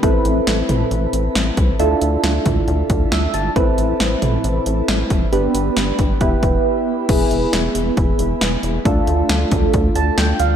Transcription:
<<
  \new Staff \with { instrumentName = "Synth keys" } { \time 4/4 \key a \minor \tempo 4 = 136 << { r1 | r2. e''8 a''8 | r1 | r1 |
r1 | r2 r8 a''8 g''8 f''8 | } \\ { <c' e' a' b'>1 | <d' e' f' a'>1 | <c' e' a' b'>1 | <b d' g' b'>2 <b e' g' b'>2 |
<b e' gis' b'>1 | <a d' f' a'>1 | } >> }
  \new Staff \with { instrumentName = "Analog synth bass" } { \clef bass \time 4/4 \key a \minor a,,8 a,,8 a,,8 a,,8 a,,8 a,,8 a,,8 c,8 | d,8 d,8 d,8 d,8 d,8 d,8 d,8 g,,8 | a,,8 a,,8 a,,8 a,,8 a,,8 a,,8 a,,8 f,,8 | g,,8 g,,8 g,,8 g,,8 e,,8 e,,8 r4 |
e,,8 e,,8 e,,8 e,,8 e,,8 e,,8 e,,8 e,,8 | d,8 d,8 d,8 d,8 d,8 d,8 d,8 d,8 | }
  \new DrumStaff \with { instrumentName = "Drums" } \drummode { \time 4/4 <hh bd>8 hh8 <hh sn>8 <hh toml>8 hh8 hh8 <hh sn>8 <hh bd>8 | hh8 hh8 <hh sn>8 <hh bd toml>8 hh8 <hh bd>8 <hh sn>8 hh8 | <hh bd>8 hh8 <hh sn>8 <hh toml>8 hh8 hh8 <hh sn>8 <hh bd>8 | hh8 hh8 <hh sn>8 <hh bd>8 <hh bd>8 <hh bd>8 r4 |
<cymc hh bd>8 hh8 <hh sn>8 hh8 <hh bd>8 hh8 <hh sn>8 hh8 | <hh bd>8 hh8 <hh sn>8 <hh bd>8 <hh bd>8 hh8 <hh sn>8 hh8 | }
>>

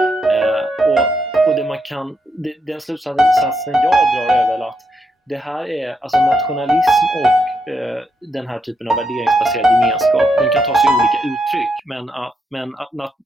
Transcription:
\new Staff \with { instrumentName = "Grand piano" } { \time 4/4 \key aes \dorian \tempo 4 = 163 r8 ees''8 des''4 ees''8 f''4 ees''8 | r1 | r8 ges''8 f''4 ges''8 aes''4 ges''8 | r1 |
r8 ges''8 f''4 ges''8 aes''4 ges''8 | r1 | bes''4 aes''8 f''8 ges''8 f''8 ees''8 des''8 | d''8 f''8 \tuplet 3/2 { aes''8 ces'''8 aes''8~ } aes''4.~ aes''16 r16 | }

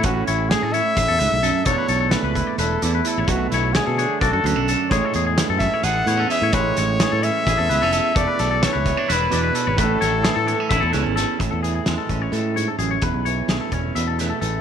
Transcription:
<<
  \new Staff \with { instrumentName = "Trumpet" } { \time 7/8 \key a \major \tempo 4 = 129 fis'8 e'8 gis'8 e''2 | cis''4 b'4 a'4 e'8 | fis'8 e'8 gis'4 a'4 r8 | cis''4 r8 e''8 fis''4 e''8 |
cis''4. e''2 | d''4 cis''4 b'4. | a'2. r8 | r2. r8 |
r2. r8 | }
  \new Staff \with { instrumentName = "Clean electric guitar" } { \time 7/8 \key a \major b'8 cis''8 gis'16 a'16 cis''8 e''16 a'16 b'16 a'16 a'8 | a'16 b'16 a'16 a'8 b'8 d''16 b'8 d''16 b'16 a'16 cis''16 | b'8 cis''8 gis'16 a'16 cis''8 d''16 a'16 b'16 a'16 a'8 | gis'16 a'16 gis'16 gis'8 a'8 cis''16 a'8 cis''16 a'16 gis'16 cis''16 |
b'8 cis''8 gis'16 a'16 cis''8 e''16 a'16 b'16 a'16 a'8 | a'16 b'16 a'16 a'8 b'8 d''16 b'8 d''16 b'16 a'16 cis''16 | b'8 cis''8 gis'16 a'16 cis''8 e''16 a'16 b'16 a'16 a'8 | gis'16 a'16 gis'16 gis'8 a'8 cis''16 a'8 cis''16 a'16 gis'16 cis''16 |
b'8 cis''8 gis'16 a'16 cis''8 e''16 a'16 b'16 a'16 a'8 | }
  \new Staff \with { instrumentName = "Clean electric guitar" } { \time 7/8 \key a \major << { cis'4. e'2 | d'4. e'8 e'8 e'4 | a4. d'8 fis'8 b16 d'8. | gis4. cis'8 gis'8 b16 cis'8. |
gis4. cis'8 gis'8 b16 cis'8. | a4. b16 d'16 e'8 d'4 | a4. b16 cis'16 e'8 cis'4 | r4 gis8 cis'2 |
r4 a8 cis'4 a4 | } \\ { a,4 a4 a,8 gis,8 fis,8 | e,4 a4. e,4 | b,4 d4. fis,4 | a,4 e4. e,4 |
a,4 e4. e,4 | e,4 e4. b,4 | a,4 e4. e,4 | a,8 e4. a,8 gis,8 fis,8 |
e,8 e4. b,4 e8 | } >> }
  \new Staff \with { instrumentName = "Fingered electric bass" } { \clef bass \time 7/8 \key a \major a,,8 a,,8. a,8 r16 a,,16 e,16 cis,16 b,,8 r16 | e,,16 r16 b,,8. cis,8 r16 e,,8 e,8 r16 a,,16 | b,,8 b,,8. b,8 r16 b,,16 fis,16 d,16 b,,8 r16 | a,,16 r16 e,8. fis,8 r16 a,,8 a,8 r16 a,16 |
a,,8 a,,8. a,8 r16 a,,16 e,16 cis,16 f,,8 r16 | e,,16 r16 b,,8. cis,8 r16 e,,8 e,8 r16 gis,,16 | a,,8 a,,8. a,8 r16 a,,16 e,16 cis,16 gis,,8 r16 | a,,16 e,8. e,16 r16 a,,8 a,4 a,,8 |
e,,16 b,,8. b,,16 r16 e,,8 e,4 a,,8 | }
  \new DrumStaff \with { instrumentName = "Drums" } \drummode { \time 7/8 <hh bd>8 hh8 <hh sn>8 hh8 <hh bd>8 hh8 hh8 | <hh bd>8 hh8 <hh sn>8 <hh bd>8 hh8 hh8 hh8 | <hh bd>8 <hh sn>8 <hh sn>8 hh8 <hh bd>8 hh8 hh8 | <hh bd>8 hh8 <hh sn>8 <hh bd sn>8 hh8 hh8 hh8 |
<hh bd>8 <hh sn>8 <hh sn>8 hh8 <hh bd>8 hh8 hh8 | <hh bd>8 <hh sn>8 <hh sn>8 <hh bd>8 <hh sn>8 hh8 hh8 | <hh bd>8 <hh sn>8 <hh sn>8 hh8 <hh bd>8 <hh sn>8 <hh sn>8 | <hh bd>8 hh8 <hh sn>8 <hh bd>8 hh8 hh8 hh8 |
<hh bd>8 hh8 <hh sn>8 <hh bd>8 hh8 <hh sn>8 hh8 | }
>>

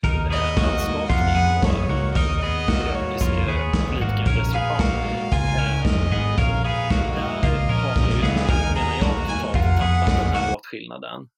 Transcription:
<<
  \new Staff \with { instrumentName = "Violin" } { \time 4/4 \key ees \minor \tempo 4 = 114 r8 ees''4. ges''4 des''4 | ees''8 ees''4 des''2 r8 | r8 f''4. aes''4 ees''4 | f''8 f''4 ees''2 f''8 |
aes''8 bes''4 aes''8 ges''4. ges''8 | }
  \new Staff \with { instrumentName = "Clean electric guitar" } { \time 4/4 \key ees \minor <ees' bes'>8 <ces' aes'>8 <bes ges'>4 <bes f'>8 <ces' aes'>4 <bes ges'>8 | <ees' bes'>8 <ces' aes'>8 <bes ges'>4 <bes f'>8 <ces' aes'>4 <bes ges'>8 | <des' bes'>8 <ces' aes'>8 <bes ges'>4 <bes f'>8 <des' bes'>4 <ces' aes'>8 | <des' bes'>8 <ces' aes'>8 <bes ges'>4 <bes f'>8 <des' bes'>4 <ces' aes'>8 |
<ees' bes'>8 <ces' aes'>8 <bes ges'>4 <bes f'>8 <ces' aes'>4 <bes ges'>8 | }
  \new Staff \with { instrumentName = "Picked electric bass" } { \clef bass \time 4/4 \key ees \minor ees,2 f,8 f,8 ges,8 des,8 | ees,2 f,8 ees,8 ees,8 aes,,8 | bes,,2 des,8 des,8 f,8 aes,,8 | bes,,2 des,8 bes,,8 bes,,8 des,8 |
ees,2 f,8 f,8 ges,8 des,8 | }
  \new DrumStaff \with { instrumentName = "Drums" } \drummode { \time 4/4 <hh bd>4 <hh bd sn>4 <hh bd>4 <hh bd sn>4 | <hh bd>4 <hh bd sn>4 <hh bd>4 <hh bd sn>4 | <hh bd>4 <hh bd sn>4 <hh bd>4 <hh bd sn>4 | <hh bd>4 <hh bd sn>4 <hh bd>4 <bd sn>16 sn16 sn16 sn16 |
<hh bd>8 hho8 <hh bd sn>8 hho8 <hh bd>8 hho8 <hh bd sn>8 hho8 | }
>>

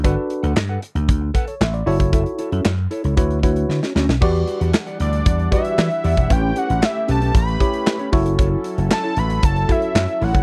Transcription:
<<
  \new Staff \with { instrumentName = "Analog synth lead" } { \time 4/4 \key e \dorian \tempo 4 = 115 r1 | r1 | r4. d''4 e''4. | g''8 fis''8 e''8 a''8 b''4. r8 |
r4 a''8 b''8 a''8 e''4 fis''8 | }
  \new Staff \with { instrumentName = "Clean electric guitar" } { \time 4/4 \key e \dorian <a' b' fis''>16 r8 <a' b' fis''>16 r16 <a' b' fis''>16 r4 <a' b' fis''>16 r8. <e' a' cis''>16 <e' a' cis''>16 | <e' a' e''>16 r16 <e' a' cis''>16 <e' a' e''>16 r8 <e' a' cis''>16 <e' a' cis''>16 r4 r16 <cis' fis' cis''>16 <cis' fis' cis''>16 r16 | <g' d'' fis''>16 r8 <g' d'' fis''>16 r16 <g' d'' fis''>16 r4 <g' d'' fis''>16 r8. <g' d'' fis''>16 <g' d'' fis''>16 | <cis' g' cis''>16 r16 <cis' g' b'>16 <cis' g' cis''>16 r8 <cis' g' b'>16 <cis' b'>16 r4 r16 <cis' g' cis''>16 <e' a' e''>16 r16 |
<e' a' cis''>16 r8 <e' a' cis''>16 r16 <e' a' cis''>16 r4 <e' a' cis''>16 r8. <e' a' cis''>16 <e' a' cis''>16 | }
  \new Staff \with { instrumentName = "Tine electric piano" } { \time 4/4 \key e \dorian << { r2 r8. cis''16 e''16 d''8 r16 | r1 | r1 | r1 |
r1 | } \\ { <d' fis' a' b'>4 r2 r8 <e' fis' a' cis''>8~ | <e' fis' a' cis''>4 r4 <e' fis' b' cis''>8 <e' fis' b' cis''>8 r4 | <fis' g' b' d''>4 r4. <fis' g' b' d''>8 r4 | <e' g' b' cis''>4 r4. <e' g' b' cis''>8 r8 <e' fis' a' cis''>8~ |
<e' fis' a' cis''>4 r4. <e' fis' a' cis''>8 r4 | } >> }
  \new Staff \with { instrumentName = "Analog synth pad" } { \time 4/4 \key e \dorian r1 | r1 | <e g d' fis''>1 | <a cis' g'>2.~ <a cis' g'>8 <fis e' a'>8~ |
<fis e' a'>1 | }
  \new Staff \with { instrumentName = "Slap bass" } { \clef bass \time 4/4 \key e \dorian g,,16 r8 d,16 g,8 r16 d,16 d,8 r8 a,,8 fis,,8 | fis,,16 r8 fis,16 fis,8 r16 cis,16 d,8 d,8 d16 r16 d,16 b,,16 | e,8 r16 e,16 r8 d,8 e,8 r8 e16 r16 e,16 e,,16 | a,,8 r16 a,,16 r8 b,,8 a,,8 r4 fis,,8~ |
fis,,8 r16 fis,,16 r8 a,,8 fis,,8 r8 fis,16 r16 a,,16 fis,,16 | }
  \new DrumStaff \with { instrumentName = "Drums" } \drummode { \time 4/4 <hh bd>8 hh16 hh16 <hc sn>8 hh16 hh16 <hh bd>8 <hh bd>16 hh16 <hc sn>16 hh16 hho16 <hh bd>16 | <hh bd>16 hh16 hh16 hh16 <hc sn>8 hh16 hh16 <hh bd>16 hh16 <hh bd>16 hh16 sn16 sn16 sn16 sn16 | <cymc bd>16 hh16 hh16 hh16 <hc sn>16 hh16 hh16 hh16 <hh bd>16 hh16 <hh bd>16 hh16 <hc sn>16 hh16 hho16 <hh bd>16 | <hh bd>8 hh16 hh16 <hc sn>8 hh16 hh16 <hh bd>16 hh16 <hh bd>16 hh16 <hc sn>16 hh16 <hho bd>16 hh16 |
<hh bd>8 hh16 hh16 <hc sn>8 hh16 hh16 <hh bd>16 hh16 <hh bd>16 hh16 <hc sn>16 hh16 hho16 <hh bd>16 | }
>>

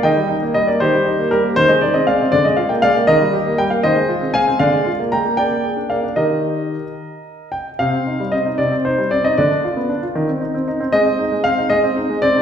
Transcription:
<<
  \new Staff \with { instrumentName = "Grand piano" } { \time 6/8 \key ees \major \tempo 4. = 78 <ees'' g''>4 ees''16 d''16 <g' c''>4 <g' bes'>8 | c''16 ees''16 d''16 ees''16 <d'' f''>8 d''16 ees''16 f''16 g''16 <d'' f''>8 | <bes' ees''>4 g''16 f''16 <c'' ees''>4 <f'' aes''>8 | <d'' f''>4 <g'' bes''>8 <d'' g''>4 <d'' f''>8 |
<bes' ees''>2~ <bes' ees''>8 g''8 | \key c \minor f''4 ees''8 d''8 c''8 d''16 ees''16 | d''2 r4 | ees''4 f''8 ees''4 d''8 | }
  \new Staff \with { instrumentName = "Grand piano" } { \time 6/8 \key ees \major ees16 g16 ees'16 bes16 g16 bes16 ees16 g16 ees'16 bes16 g16 bes16 | ees16 aes16 ees'16 c'16 aes16 c'16 d16 aes16 f'16 bes16 aes16 bes16 | ees16 g16 g'16 bes16 g16 bes16 ees16 aes16 f'16 c'16 aes16 c'16 | d16 aes16 f'16 bes16 aes16 bes16 bes16 bes16 aes'16 d'16 bes16 d'16 |
<ees ees' g'>4. r4. | \key c \minor c16 c'16 ees'16 g16 c'16 ees'16 c16 c'16 ees'16 g16 c'16 ees'16 | d16 d'16 f'16 b16 d'16 f'16 ees16 c'16 ees'16 c'16 ees'16 c'16 | aes16 c'16 ees'16 aes16 c'16 ees'16 aes16 c'16 ees'16 aes16 c'16 ees'16 | }
>>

